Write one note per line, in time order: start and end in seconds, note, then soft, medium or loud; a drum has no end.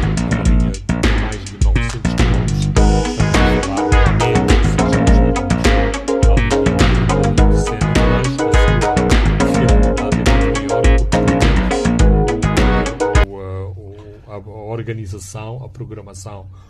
0.02 0.13 G#1 medium
0.02 closed hi-hat soft
0.17 0.28 A#1 medium
0.17 closed hi-hat medium
0.31 0.42 A1 medium
0.31 closed hi-hat medium
0.45 0.67 A#1 loud
0.45 kick loud
0.45 closed hi-hat medium
0.60 closed hi-hat soft
0.74 closed hi-hat medium
0.89 1.00 A#1 medium
0.89 closed hi-hat soft
1.03 1.25 G#2 medium
1.03 kick loud
1.03 snare loud
1.03 clap medium
1.03 closed hi-hat medium
1.18 closed hi-hat soft
1.32 closed hi-hat medium
1.47 closed hi-hat medium
1.61 muted slap bass stroke soft
1.61 kick loud
1.61 closed hi-hat medium
1.76 1.86 A#2 medium
1.76 closed hi-hat soft
1.90 clap medium
1.90 closed hi-hat medium
2.04 2.15 A#1 medium
2.04 closed hi-hat soft
2.19 2.48 A#1 medium
2.19 kick loud
2.19 snare loud
2.19 clap medium
2.19 closed hi-hat loud
2.34 closed hi-hat soft
2.48 2.69 G1 medium
2.48 closed hi-hat medium
2.62 closed hi-hat medium
2.76 2.98 G#1 loud
2.76 2.88 G#3 medium
2.76 3.10 D#4 medium
2.76 3.10 G#4 medium
2.76 3.10 A#4 medium
2.76 3.10 B4 medium
2.76 3.10 F#5 loud
2.76 kick loud
2.76 closed hi-hat loud
2.76 crash loud
3.05 3.16 B3 medium
3.05 closed hi-hat medium
3.19 3.30 G#1 loud
3.19 3.31 G#3 medium
3.19 3.31 B3 medium
3.19 3.31 D#4 medium
3.19 3.31 G#4 medium
3.19 muted clean electric guitar stroke soft
3.19 closed hi-hat medium
3.34 3.56 B1 loud
3.34 3.57 F#3 loud
3.34 3.57 B3 loud
3.34 3.59 D#4 medium
3.34 3.57 D#4 loud
3.34 3.57 F#4 loud
3.34 3.59 G#4 medium
3.34 3.60 A#4 medium
3.34 3.60 B4 medium
3.34 3.60 F#5 loud
3.34 kick loud
3.34 snare loud
3.34 clap loud
3.34 closed hi-hat loud
3.63 3.74 C#4 medium
3.63 closed hi-hat medium
3.77 4.03 D#4 medium
3.77 4.03 G#4 medium
3.77 4.03 A#4 medium
3.77 4.03 B4 medium
3.77 4.03 F#5 medium
3.77 closed hi-hat medium
3.92 4.15 G#3 loud
3.92 4.15 B3 loud
3.92 4.15 D#4 loud
3.92 4.15 G#4 loud
3.92 muted clean electric guitar stroke soft
3.92 kick loud
3.92 closed hi-hat loud
4.06 4.17 G#1 medium
4.06 closed hi-hat soft
4.20 4.54 D#4 medium
4.20 4.32 D#4 medium
4.20 4.54 G#4 medium
4.20 4.54 A#4 medium
4.20 4.54 B4 medium
4.20 4.55 F#5 medium
4.20 clap medium
4.20 closed hi-hat medium
4.35 4.46 B1 medium
4.35 4.46 C#4 medium
4.35 closed hi-hat medium
4.49 muted clean electric guitar stroke soft
4.49 kick loud
4.49 snare loud
4.49 clap medium
4.49 closed hi-hat loud
4.64 4.75 G#1 medium
4.64 closed hi-hat soft
4.78 4.89 A#1 loud
4.78 4.89 B3 medium
4.78 5.47 C#4 loud
4.78 5.48 G#4 medium
4.78 5.48 A#4 medium
4.78 5.48 C5 medium
4.78 4.85 E5 medium
4.78 closed hi-hat medium
4.85 5.51 F5 loud
4.92 5.04 A1 loud
4.92 5.04 A#3 medium
4.92 closed hi-hat medium
5.07 5.29 A#1 loud
5.07 5.18 G#3 loud
5.07 kick loud
5.07 closed hi-hat loud
5.36 5.47 B3 medium
5.36 closed hi-hat medium
5.50 5.61 A#1 loud
5.50 muted clean electric guitar stroke medium
5.50 closed hi-hat medium
5.65 5.87 G#2 loud
5.65 5.90 C#4 medium
5.65 5.90 G#4 medium
5.65 5.90 A#4 medium
5.65 5.90 C5 medium
5.65 5.90 F5 medium
5.65 kick loud
5.65 snare loud
5.65 clap loud
5.65 closed hi-hat loud
5.94 6.05 C#4 medium
5.94 closed hi-hat medium
6.08 6.33 C#4 medium
6.08 6.33 G#4 medium
6.08 6.33 A#4 medium
6.08 6.33 C5 medium
6.08 6.34 F5 loud
6.08 closed hi-hat medium
6.23 muted slap bass stroke medium
6.23 muted clean electric guitar stroke soft
6.23 kick loud
6.23 closed hi-hat loud
6.37 6.48 A#2 loud
6.37 closed hi-hat soft
6.51 6.85 C#4 medium
6.51 6.62 D#4 medium
6.51 6.85 G#4 medium
6.51 6.85 A#4 medium
6.51 6.85 C5 medium
6.51 6.85 F5 loud
6.51 clap medium
6.51 closed hi-hat medium
6.66 6.77 A#1 medium
6.66 6.77 C#4 medium
6.66 closed hi-hat medium
6.80 7.09 A#1 loud
6.80 muted clean electric guitar stroke soft
6.80 kick loud
6.80 snare loud
6.80 clap medium
6.80 closed hi-hat loud
6.95 closed hi-hat soft
7.09 7.31 G1 medium
7.09 7.20 B3 medium
7.09 7.23 C#4 medium
7.09 7.23 G#4 medium
7.09 7.23 A#4 medium
7.09 7.23 C5 medium
7.09 7.24 F5 loud
7.09 closed hi-hat medium
7.23 7.35 A#3 medium
7.23 closed hi-hat medium
7.38 7.60 G#1 loud
7.38 7.49 G#3 loud
7.38 7.71 D#4 medium
7.38 7.72 G#4 medium
7.38 7.72 A#4 medium
7.38 7.72 B4 medium
7.38 7.72 F#5 medium
7.38 kick loud
7.38 closed hi-hat loud
7.66 7.78 B3 medium
7.66 closed hi-hat medium
7.81 7.92 G#1 loud
7.81 7.93 G#3 medium
7.81 7.93 B3 medium
7.81 7.93 D#4 medium
7.81 7.93 G#4 medium
7.81 muted clean electric guitar stroke soft
7.81 closed hi-hat medium
7.95 8.17 B1 loud
7.95 8.19 F#3 loud
7.95 8.19 B3 loud
7.95 8.21 D#4 medium
7.95 8.19 D#4 loud
7.95 8.19 F#4 loud
7.95 8.21 G#4 medium
7.95 8.21 A#4 medium
7.95 8.21 B4 medium
7.95 8.21 D#5 medium
7.95 kick loud
7.95 snare loud
7.95 clap loud
7.95 closed hi-hat medium
8.24 8.36 C#4 medium
8.24 closed hi-hat medium
8.38 8.64 D#4 medium
8.38 8.64 G#4 medium
8.38 8.64 A#4 medium
8.38 8.64 B4 medium
8.38 8.64 F#5 loud
8.38 closed hi-hat medium
8.53 8.76 G#3 loud
8.53 8.76 B3 loud
8.53 8.76 D#4 loud
8.53 8.76 G#4 loud
8.53 muted clean electric guitar stroke soft
8.53 kick loud
8.53 closed hi-hat loud
8.67 8.78 G#1 medium
8.67 closed hi-hat soft
8.82 9.16 D#4 medium
8.82 8.93 D#4 medium
8.82 9.16 G#4 medium
8.82 9.16 A#4 medium
8.82 9.16 B4 medium
8.82 9.16 F#5 loud
8.82 clap medium
8.82 closed hi-hat medium
8.96 9.07 B1 medium
8.96 9.08 C#4 medium
8.96 closed hi-hat medium
9.11 muted clean electric guitar stroke soft
9.11 kick loud
9.11 snare loud
9.11 clap medium
9.11 closed hi-hat loud
9.25 9.36 G#1 medium
9.25 closed hi-hat soft
9.40 9.51 A#1 loud
9.40 9.51 B3 medium
9.40 10.09 C#4 loud
9.40 10.09 G#4 medium
9.40 10.09 A#4 medium
9.40 10.09 C5 medium
9.40 10.09 F5 loud
9.40 closed hi-hat medium
9.54 9.65 A1 medium
9.54 9.65 A#3 medium
9.54 closed hi-hat medium
9.69 9.90 A#1 loud
9.69 9.80 G#3 loud
9.69 kick loud
9.69 closed hi-hat loud
9.83 closed hi-hat soft
9.97 10.09 B3 medium
9.97 closed hi-hat medium
10.12 10.23 A#1 loud
10.12 muted clean electric guitar stroke soft
10.12 closed hi-hat medium
10.26 10.48 G#2 medium
10.26 10.52 C#4 medium
10.26 10.52 G#4 medium
10.26 10.52 A#4 medium
10.26 10.52 C5 medium
10.26 10.52 F5 medium
10.26 kick loud
10.26 snare loud
10.26 clap loud
10.26 closed hi-hat loud
10.41 closed hi-hat soft
10.55 10.66 C#4 medium
10.55 closed hi-hat medium
10.69 10.95 C#4 medium
10.69 10.95 G#4 medium
10.69 10.95 A#4 medium
10.69 10.95 C5 medium
10.69 10.95 F5 loud
10.69 closed hi-hat medium
10.84 10.95 A#2 loud
10.84 muted clean electric guitar stroke soft
10.84 kick loud
10.84 closed hi-hat loud
10.98 closed hi-hat soft
11.13 11.24 A#1 medium
11.13 11.46 C#4 medium
11.13 11.24 D#4 medium
11.13 11.47 G#4 medium
11.13 11.47 A#4 medium
11.13 11.47 C5 medium
11.13 11.47 F5 loud
11.13 clap medium
11.13 closed hi-hat medium
11.27 11.38 A#1 medium
11.27 11.39 C#4 medium
11.27 closed hi-hat medium
11.42 11.53 C#2 loud
11.42 muted clean electric guitar stroke soft
11.42 kick loud
11.42 snare loud
11.42 clap medium
11.42 closed hi-hat loud
11.56 11.67 B1 loud
11.56 closed hi-hat soft
11.70 11.82 B3 medium
11.70 11.84 C#4 medium
11.70 11.84 G#4 medium
11.70 11.85 A#4 medium
11.70 11.85 C5 medium
11.70 11.85 F5 medium
11.70 open hi-hat medium
11.85 11.96 A#1 medium
11.85 11.96 A#3 medium
11.85 closed hi-hat medium
11.99 12.21 G#1 loud
11.99 12.11 G#3 loud
11.99 12.33 D#4 medium
11.99 12.33 G#4 medium
11.99 12.33 A#4 medium
11.99 12.33 B4 medium
11.99 12.33 F#5 loud
11.99 kick loud
11.99 closed hi-hat loud
12.28 12.39 B3 medium
12.28 closed hi-hat medium
12.43 12.54 G#1 loud
12.43 12.54 G#3 medium
12.43 12.54 B3 medium
12.43 12.54 D#4 medium
12.43 12.54 G#4 medium
12.43 muted clean electric guitar stroke soft
12.43 closed hi-hat medium
12.57 12.79 B1 loud
12.57 12.80 F#3 loud
12.57 12.80 B3 loud
12.57 12.80 D#4 loud
12.57 12.82 D#4 medium
12.57 12.80 F#4 loud
12.57 12.82 G#4 medium
12.57 12.83 A#4 medium
12.57 12.83 B4 medium
12.57 12.83 C#5 medium
12.57 kick loud
12.57 snare loud
12.57 clap loud
12.57 closed hi-hat loud
12.86 12.97 C#4 medium
12.86 closed hi-hat medium
13.00 13.24 D#4 medium
13.00 13.24 G#4 medium
13.00 13.24 A#4 medium
13.00 13.24 B4 medium
13.00 13.24 F#5 loud
13.00 closed hi-hat medium
13.14 13.24 G#3 loud
13.14 13.24 B3 loud
13.14 13.24 D#4 loud
13.14 13.24 G#4 loud
13.14 muted clean electric guitar stroke soft
13.14 kick loud
13.14 closed hi-hat loud